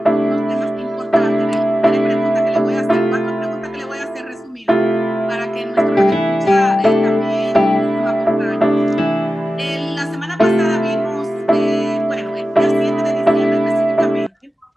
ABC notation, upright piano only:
X:1
M:4/4
L:1/8
Q:"Swing 16ths" 1/4=84
K:C
V:1 name="Upright piano"
[C,A,DE]3 [C,A,DE]2 [C,A,DE]2 [C,A,DE] | [C,A,EF]4 z [C,A,EF]3 | [C,A,DE]3 [C,A,DE]2 [C,A,DE]2 [C,A,DE] | [C,A,DE]4 z [C,A,EF]3 |
[C,A,DE]3 [C,A,DE]2 [C,A,DE]2 [C,A,DE] |]